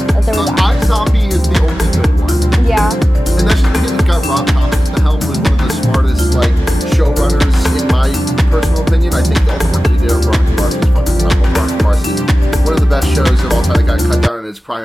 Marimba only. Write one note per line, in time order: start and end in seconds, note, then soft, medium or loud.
0.33 0.45 D4 loud
0.58 0.65 D4 medium
0.71 0.81 D5 loud
2.04 2.16 D4 medium
2.28 2.40 F4 loud
2.53 2.60 C4 medium
2.66 2.72 A4 medium
2.77 2.89 D4 medium
2.91 2.97 C5 medium
3.15 3.25 D5 medium
3.26 3.38 F4 medium
3.39 3.49 A4 medium
3.51 3.62 C4 medium
3.64 3.70 C4 medium
3.75 3.87 C4 loud
3.88 3.99 D5 medium
4.24 4.35 D4 loud
4.48 4.55 D4 medium
4.61 4.71 D5 loud
5.34 5.45 A3 medium
5.59 5.69 D4 medium
5.94 6.06 D4 medium
6.19 6.31 F4 loud
6.43 6.50 C4 medium
6.56 6.62 A4 medium
6.67 6.79 D4 medium
6.81 6.87 C5 medium
7.05 7.15 D5 medium
7.16 7.28 F4 medium
7.29 7.40 A4 medium
7.41 7.52 C4 medium
7.54 7.60 C4 medium
7.65 7.77 C4 loud
7.78 7.89 D5 medium
8.14 8.26 D4 loud
8.38 8.45 D4 medium
8.51 8.62 D5 loud
9.85 9.96 D4 medium
10.09 10.21 F4 loud
10.33 10.41 C4 medium
10.46 10.53 A4 medium
10.58 10.70 D4 medium
10.71 10.77 C5 medium
10.96 11.06 D5 loud
11.07 11.19 F4 medium
11.20 11.30 A4 medium
11.31 11.43 C4 medium
11.44 11.50 C4 medium
11.55 11.67 C4 loud
11.69 11.79 D5 medium
12.04 12.16 D4 loud
12.29 12.36 D4 medium
12.42 12.52 D5 loud
13.02 13.14 D4 medium
13.75 13.87 D4 medium
13.99 14.11 F4 loud
14.24 14.28 C4 medium